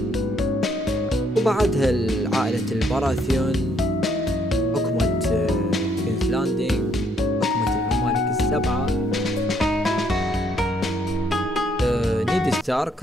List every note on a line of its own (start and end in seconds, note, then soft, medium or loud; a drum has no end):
0.00 0.11 G#2 loud
0.00 0.59 F#3 medium
0.00 0.59 A#3 soft
0.00 0.59 B3 soft
0.00 0.60 C#4 medium
0.00 0.33 F#4 medium
0.14 0.35 G#2 medium
0.14 0.40 B4 medium
0.14 kick medium
0.14 closed hi-hat medium
0.14 shaker soft
0.38 0.60 G#2 medium
0.38 0.60 C#4 medium
0.38 0.64 C#5 medium
0.38 kick medium
0.38 closed hi-hat medium
0.63 1.05 D#4 medium
0.63 0.86 D#5 medium
0.63 snare medium
0.63 closed hi-hat medium
0.87 1.08 G#2 medium
0.87 1.12 C#5 medium
0.87 kick medium
0.87 snare soft
0.87 closed hi-hat medium
0.87 shaker medium
1.11 1.54 B2 medium
1.11 1.33 D#4 medium
1.11 1.23 B4 medium
1.11 kick loud
1.11 closed hi-hat medium
1.36 1.57 F#4 medium
1.36 1.48 A#4 medium
1.36 snare soft
1.36 closed hi-hat soft
1.60 1.81 G#2 medium
1.60 2.29 F#3 soft
1.60 2.29 A#3 soft
1.60 2.30 B3 soft
1.60 2.30 C#4 medium
1.60 2.03 F#4 medium
1.60 2.06 G#4 medium
1.60 kick loud
1.60 closed hi-hat medium
1.60 shaker soft
1.84 2.06 F#2 medium
1.84 kick medium
1.84 closed hi-hat medium
2.08 2.72 G#2 loud
2.08 2.30 C#4 medium
2.08 kick medium
2.08 snare soft
2.08 closed hi-hat medium
2.33 2.75 D#4 medium
2.33 snare medium
2.33 closed hi-hat medium
2.57 2.79 F#3 soft
2.57 2.79 A#3 soft
2.57 2.79 B3 soft
2.57 2.80 C#4 soft
2.57 closed hi-hat medium
2.57 shaker soft
2.81 3.24 C#2 medium
2.81 3.03 D#4 medium
2.81 kick loud
2.81 snare medium
3.06 3.27 F#4 medium
3.06 mid tom medium
3.18 floor tom medium
3.30 3.51 F#2 loud
3.30 4.96 E3 medium
3.30 4.96 G#3 soft
3.30 4.97 A#3 soft
3.30 4.97 D#4 medium
3.30 3.73 F#4 medium
3.30 kick loud
3.30 closed hi-hat medium
3.30 shaker medium
3.54 3.75 F#2 medium
3.54 kick medium
3.54 closed hi-hat medium
3.54 shaker soft
3.78 4.00 F#2 medium
3.78 4.00 D#4 medium
3.78 4.04 E5 medium
3.78 kick medium
3.78 closed hi-hat medium
4.03 4.45 E4 medium
4.03 4.49 D#5 loud
4.03 snare medium
4.03 closed hi-hat medium
4.27 4.48 F#2 medium
4.27 kick medium
4.27 closed hi-hat medium
4.27 shaker medium
4.51 4.94 A#2 medium
4.51 4.73 E4 medium
4.51 4.76 C#5 medium
4.51 kick loud
4.51 closed hi-hat medium
4.76 4.97 G#4 medium
4.76 5.01 D#5 medium
4.76 closed hi-hat medium
5.00 5.21 F#2 medium
5.00 5.70 E3 medium
5.00 5.70 G#3 soft
5.00 5.70 A#3 soft
5.00 5.70 D#4 medium
5.00 5.42 F#4 medium
5.00 5.23 E5 loud
5.00 kick loud
5.00 closed hi-hat medium
5.00 shaker medium
5.24 5.45 E2 medium
5.24 5.50 C#5 medium
5.24 kick medium
5.24 closed hi-hat medium
5.24 shaker soft
5.48 6.12 F#2 loud
5.48 5.70 D#4 medium
5.48 5.99 E4 medium
5.48 kick medium
5.48 closed hi-hat medium
5.73 6.15 E4 medium
5.73 snare loud
5.73 closed hi-hat medium
5.97 6.19 E3 soft
5.97 6.19 G#3 soft
5.97 6.19 A#3 soft
5.97 6.20 D#4 soft
5.97 6.48 F#4 medium
5.97 closed hi-hat medium
5.97 shaker medium
6.21 6.63 F#3 medium
6.21 6.43 E4 medium
6.21 kick loud
6.21 closed hi-hat medium
6.45 6.67 G#4 medium
6.45 6.91 A#4 medium
6.45 closed hi-hat medium
6.69 6.91 G#2 loud
6.69 7.02 F#3 medium
6.69 7.02 A#3 soft
6.69 7.02 B3 soft
6.69 7.03 C#4 medium
6.69 7.13 F#4 medium
6.69 kick loud
6.69 closed hi-hat medium
6.69 shaker medium
6.93 7.15 G#2 medium
6.93 kick medium
6.93 snare soft
6.93 closed hi-hat medium
6.93 shaker soft
7.18 7.39 G#2 medium
7.18 7.40 C#4 medium
7.18 7.44 C#5 medium
7.18 kick medium
7.18 closed hi-hat medium
7.42 7.85 D#4 medium
7.42 7.65 A#5 loud
7.42 snare loud
7.42 closed hi-hat medium
7.67 7.88 G#2 loud
7.67 7.92 F#5 medium
7.67 kick medium
7.67 closed hi-hat medium
7.67 shaker medium
7.91 8.33 B2 medium
7.91 8.12 D#4 medium
7.91 8.06 G#5 medium
7.91 kick loud
7.91 snare soft
7.91 closed hi-hat medium
8.08 8.15 G#5 medium
8.15 8.37 F#4 medium
8.15 8.90 F#5 loud
8.15 closed hi-hat medium
8.38 8.61 G#2 loud
8.38 9.08 F#3 medium
8.38 9.09 A#3 medium
8.38 9.09 B3 medium
8.38 9.09 C#4 medium
8.38 8.82 F#4 medium
8.38 kick loud
8.38 closed hi-hat medium
8.38 shaker medium
8.64 8.85 F#2 medium
8.64 kick medium
8.64 snare soft
8.64 closed hi-hat medium
8.64 shaker soft
8.87 9.52 G#2 loud
8.87 9.10 C#4 medium
8.87 9.10 A#4 medium
8.87 kick medium
8.87 closed hi-hat medium
9.12 9.55 D#4 medium
9.12 9.37 B4 medium
9.12 snare medium
9.25 snare medium
9.36 9.59 C#5 medium
9.36 shaker medium
9.49 snare medium
9.61 10.03 G#2 medium
9.61 9.83 D#4 medium
9.61 9.82 D#4 medium
9.61 kick loud
9.61 snare medium
9.85 10.10 E4 medium
9.85 10.07 F#4 medium
9.85 snare medium
9.85 shaker soft
9.98 snare medium
10.09 10.31 F#2 medium
10.09 12.61 E3 medium
10.09 12.61 F#3 medium
10.09 10.60 F#4 medium
10.09 10.52 G#4 medium
10.09 12.61 G#4 soft
10.09 12.61 A#4 soft
10.09 12.61 D#5 medium
10.09 kick loud
10.09 crash medium
10.34 10.55 F#2 medium
10.34 kick medium
10.34 closed hi-hat medium
10.58 11.42 F#2 medium
10.58 11.31 A#4 medium
10.58 kick medium
10.58 closed hi-hat medium
10.82 11.03 E4 medium
10.82 snare medium
10.82 closed hi-hat medium
11.07 11.28 E4 medium
11.07 closed hi-hat medium
11.31 11.52 D#4 medium
11.31 11.54 G#4 medium
11.31 closed hi-hat medium
11.55 11.76 D#4 medium
11.55 12.01 G#4 medium
11.55 closed hi-hat medium
11.79 12.01 C#2 medium
11.79 12.22 G#4 medium
11.79 kick loud
11.79 closed hi-hat medium
12.04 12.61 F#2 medium
12.04 kick medium
12.04 closed hi-hat medium
12.28 12.52 F#4 medium
12.28 snare soft
12.28 closed hi-hat medium
12.52 12.61 D#4 medium
12.52 12.61 E4 medium
12.52 snare medium
12.52 closed hi-hat medium